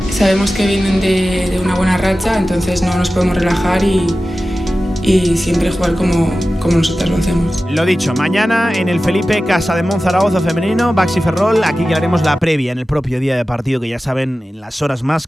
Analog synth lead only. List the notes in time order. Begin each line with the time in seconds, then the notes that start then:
1.65 B4
2.23 A4
2.82 F#4
3.50 A4
3.70 A4
10.97 B4
11.55 A4
11.85 F#4
11.95 F#4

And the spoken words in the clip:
Sabemos que vienen de, de, una buena racha, entonces no nos podemos relajar y, y siempre jugar como, como nosotras lo hacemos. Lo dicho, mañana en el Felipe Casa de Monzaragoza femenino, Baxi Ferrol, aquí que haremos la previa en el propio día de partido, que ya saben, en las horas más